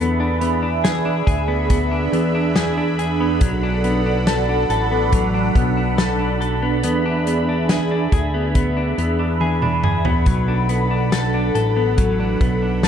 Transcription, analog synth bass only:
0.00 E2
1.27 D2
2.13 E2
3.41 B1
4.70 A1
5.55 B1
6.84 E2
8.12 D2
8.98 E2
10.26 B1
11.55 A1
12.41 B1

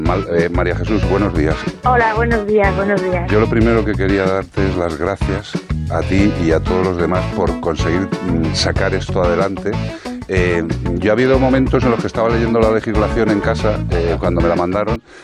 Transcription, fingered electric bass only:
0.06 A1
0.55 B1
0.71 G#1
0.87 A1
1.03 B1
1.35 B1
1.68 muted fingered electric bass stroke
1.84 C#2
2.16 C#2
2.48 muted fingered electric bass stroke
2.64 D#2
3.12 B1
3.29 G#1
3.45 A1
3.61 B1
3.94 B1
4.41 muted fingered electric bass stroke
4.58 C#2
5.06 muted fingered electric bass stroke
5.22 C#2
5.70 D#2
5.86 F#1
6.02 E1
6.19 F#1
6.51 F#1
6.99 muted fingered electric bass stroke
7.15 A1
7.64 muted fingered electric bass stroke
7.79 A1
8.28 B1
8.44 F#1
8.60 E1
8.76 F#1
9.08 F#1
9.57 muted fingered electric bass stroke
9.73 A1
10.22 muted fingered electric bass stroke
10.37 A1
10.70 B1
11.34 B1
11.67 B1
12.15 muted fingered electric bass stroke
12.31 C#2
12.80 muted fingered electric bass stroke
12.95 C#2
13.44 D#2
13.61 G#1
13.76 A1
13.92 B1
14.25 B1
14.74 muted fingered electric bass stroke
14.90 C#2

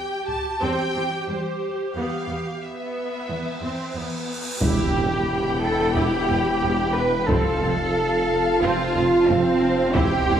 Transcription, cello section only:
0.62 E2
0.95 E2
1.28 E2
1.95 E2
2.28 E2
3.28 E2
3.62 E2
3.95 E2
4.61 G4
5.62 A4
5.95 G4
6.95 B4
7.28 A4
8.62 F4
9.29 C4
9.95 G4

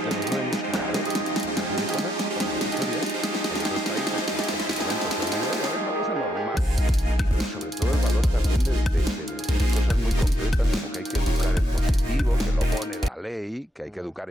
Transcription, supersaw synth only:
0.11 G#3 D#4 F4 G4 D#5
0.64 G#3 D#4 F4 G4 C5
0.74 G#3 D#4 F4 G4 C5
0.94 G#3 D#4 F4 G4 D#5
1.47 G#3 D#4 F4 G4 C5
1.57 G#3 D#4 F4 G4 C5
1.78 G#3 D#4 F4 G4 D#5
2.30 G#3 D#4 F4 G4 C5
2.40 G#3 D#4 F4 G4 C5
2.61 G#3 D#4 F4 G4 D#5
3.14 G#3 D#4 F4 G4 C5
3.23 G#3 D#4 F4 G4 C5
3.44 G#3 D#4 F4 G4 D#5
3.65 G#3 D#4 F4 G4 C5
3.86 G#3 D#4 F4 G4 D#5
4.07 G#3 D#4 F4 G4 C5
4.28 G#3 D#4 F4 G4 D#5
4.48 G#3 D#4 F4 G4 C5
4.69 G#3 D#4 F4 G4 D#5
4.90 G#3 D#4 F4 G4 C5
5.11 G#3 D#4 F4 G4 C5
5.32 G#3 D#4 F4 G4 C5
5.53 G#3 D#4 F4 G4 C5
6.57 A#3 D#4 F4 G#4 C5
6.78 A#3 D#4 F4 G#4 D#5
7.31 A#3 D#4 F4 G#4 C5
7.82 A#3 D#4 F4 G#4 C5
7.93 A#3 D#4 F4 G#4 C5
8.24 A#3 D#4 F4 G#4 C5
8.44 A#3 D#4 F4 G#4 D#5
8.97 A#3 D#4 F4 G#4 C5
9.49 A#3 D#4 F4 G#4 C5
9.60 A#3 D#4 F4 G#4 C5
9.90 A#3 D#4 F4 G4 C#5
10.11 A#3 D#4 F4 G4 D#5
10.64 A#3 D#4 F4 G4 C#5
11.15 A#3 D#4 F4 G4 C#5
11.26 A#3 D#4 F4 G4 C#5
11.57 A#3 D#4 F4 G4 C#5
11.78 A#3 D#4 F4 G4 D#5
12.30 A#3 D#4 F4 G4 C#5
12.61 A#3 D#4 F4 G4 D#5
13.03 A#3 D#4 F4 G4 D#5

